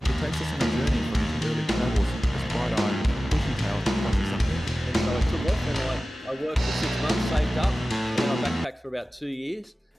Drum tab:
CC |--------|--------|--------|x-------|
RD |xxxxxxxx|xxxxxxxx|xxxxxx--|-xxxxxxx|
SD |--o---o-|--o---o-|--o-----|--o---o-|
BD |o--oo--o|o--oo--o|o--oo---|o--oo---|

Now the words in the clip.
He takes us on a journey from his early travels as bright-eyed and bushy-tailed 20-something. And so I took off and I, I worked for six months, saved up, and then I backpacked for about two years.